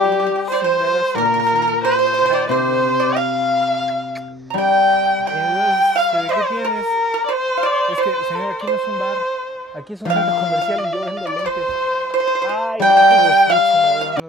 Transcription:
Already playing: guzheng G3, erhu G4
0.04 pipa G4
0.12 pipa G4
0.20 pipa G4
0.27 pipa G4
0.36 pipa G4
0.48 erhu C5
0.52 pipa C5, erhu D5
0.61 erhu C5, pipa C5
1.14 guzheng A#2, erhu A#4, pipa A#4
1.25 pipa A#4
1.34 pipa A#4
1.40 pipa A#4
1.46 pipa A#4
1.56 pipa A#4
1.62 pipa A#4
1.68 pipa A#4
1.83 erhu C5, pipa C5
1.91 pipa C5
1.99 pipa C5
2.06 pipa C5
2.14 pipa C5
2.19 pipa C5
2.26 pipa C5
2.33 pipa C5, erhu D5
2.49 guzheng C3, erhu C5, pipa C5
3.00 pipa D5
3.12 erhu G5
3.16 pipa F5, erhu F5
4.50 guzheng G3, pipa A#5
4.58 erhu G5, pipa G5
5.27 pipa G5, erhu G5
5.96 pipa F5, erhu F5
6.29 pipa C5, erhu C5
6.33 erhu C5
6.62 erhu A#4, pipa A#4
6.66 erhu A#4
6.96 pipa G4
7.14 pipa A#4
7.26 pipa C5, erhu D5
7.30 erhu C5
7.57 pipa F5
7.63 pipa D5, erhu D5
7.98 pipa C5, erhu C5
8.35 erhu A#4
8.61 erhu D5
8.67 pipa C5, erhu C5
10.05 guzheng F3, erhu F5
10.10 erhu F5, pipa F5
10.16 erhu G5
10.22 erhu F5
10.61 pipa F5
10.78 erhu D5
10.84 erhu F5
10.92 erhu D5
11.03 erhu F5
11.07 erhu D5
11.17 erhu F5
11.26 erhu D5, pipa D5
11.39 pipa D5
11.46 pipa C5, erhu C5
12.13 erhu C5, pipa C5
12.20 pipa C5
12.27 pipa C5
12.35 pipa C5
12.42 pipa C5
12.49 pipa C5
12.80 guzheng G3, pipa G5, erhu G5
12.90 pipa G5
12.97 pipa G5
13.02 pipa G5
13.11 pipa G5
13.19 pipa G5
13.25 pipa G5
13.32 pipa G5
13.50 pipa F5, erhu F5
14.01 pipa F5
14.12 erhu F5
14.17 guzheng D3

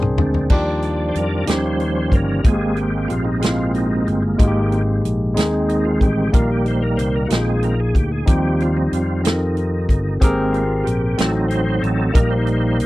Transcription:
Already playing: fingered electric bass C2, tine electric piano A#2 C4 D4 G#4 A#4 C5
0.02 mid tom
0.18 fingered electric bass D2, tonewheel organ G#3 C4 D4, floor tom
0.34 floor tom
0.50 fingered electric bass D#2, tine electric piano D#3 D4 D#4 F4 G4, tonewheel organ F3 G3 D5, kick, crash
0.82 closed hi-hat
1.09 tonewheel organ C5
1.15 fingered electric bass F2, tonewheel organ A#4, closed hi-hat
1.46 fingered electric bass D#2, tine electric piano D#3 A#3 C#4 D#4 G4, tonewheel organ F3 G3 C#4, snare, closed hi-hat
1.51 tonewheel organ C5
1.80 closed hi-hat
2.12 fingered electric bass G1, tonewheel organ A#4, kick, closed hi-hat
2.44 fingered electric bass G#1, tine electric piano G#2 G#3 A#3 C4 F4, tonewheel organ G#3 A#3 C4, kick, closed hi-hat
2.48 tonewheel organ G#4
2.53 tine electric piano G4
2.77 tonewheel organ G4, closed hi-hat
3.08 fingered electric bass A#1, tonewheel organ F4, closed hi-hat
3.25 tonewheel organ D#4
3.40 tine electric piano G#3 A#3 C4 E4, tonewheel organ F4, closed hi-hat
3.45 snare
3.49 tine electric piano F4
3.74 tonewheel organ D#4, closed hi-hat
4.07 fingered electric bass G1, tonewheel organ C4, closed hi-hat
4.23 tonewheel organ A#3
4.38 fingered electric bass G#1, tine electric piano G#2 G#3 A#3 D#4 F#4, tonewheel organ D#3 G#3 A#3 G4, kick, closed hi-hat
4.47 tine electric piano G4
4.72 tonewheel organ C4, closed hi-hat
5.04 fingered electric bass A#1, closed hi-hat
5.34 fingered electric bass D#2, tine electric piano D#3 G#3 C4 D#4 G#4, tonewheel organ D#3 G#3, closed hi-hat
5.39 tonewheel organ C4, snare
5.69 tonewheel organ D#4, closed hi-hat
5.85 tonewheel organ F4
6.01 fingered electric bass A1, tonewheel organ G4, kick, closed hi-hat
6.32 fingered electric bass A#1, tine electric piano A#2 A#3 D#4 G4 A#4, tonewheel organ D#3 G3 A#3 F4, kick, closed hi-hat
6.51 tonewheel organ G4
6.66 tonewheel organ C5, closed hi-hat
6.82 tonewheel organ A#4
6.97 fingered electric bass C2, tonewheel organ C5, closed hi-hat
7.16 tonewheel organ A#4
7.26 tine electric piano A#2 A#3 D#4, tonewheel organ F#4, closed hi-hat
7.30 fingered electric bass A#1, tonewheel organ D#3 G#3 C4 G4, tine electric piano F4 G#4, snare
7.48 tonewheel organ G#4
7.63 tonewheel organ A#4, closed hi-hat
7.80 tonewheel organ G#4
7.95 fingered electric bass D2, tonewheel organ G4, kick, closed hi-hat
8.12 tonewheel organ G#4
8.26 fingered electric bass D#2, tine electric piano D#3 C4 D#4 F4 G4, tonewheel organ F3, kick, closed hi-hat
8.30 tonewheel organ G3 C4 G4
8.60 tonewheel organ F4, closed hi-hat
8.77 tonewheel organ D#4
8.92 fingered electric bass F2, tonewheel organ F4, closed hi-hat
9.24 tine electric piano C4 D#4 F4 A4, tonewheel organ D#4, snare, closed hi-hat
9.33 tine electric piano A#4
9.57 closed hi-hat
9.89 fingered electric bass G1, kick, closed hi-hat
10.20 fingered electric bass G#1, tine electric piano G#2 C4 G4 G#4 A#4, tonewheel organ G#3 A#3 C4, kick, closed hi-hat
10.53 tonewheel organ F4, closed hi-hat
10.84 fingered electric bass A#1, tonewheel organ G4, closed hi-hat
11.18 fingered electric bass A1, tine electric piano A2 C4 D#4 F#4 A4, tonewheel organ F#3 C4 D#4 A4, snare, closed hi-hat
11.48 tonewheel organ C5, closed hi-hat
11.82 fingered electric bass A1, tonewheel organ A4, closed hi-hat
12.12 fingered electric bass A#1, tine electric piano A#2 A#3 D#4 G4 A#4, tonewheel organ G3 A#3 A#4, kick, closed hi-hat
12.17 tonewheel organ D#4
12.30 tonewheel organ C5
12.47 closed hi-hat
12.80 fingered electric bass C2, closed hi-hat

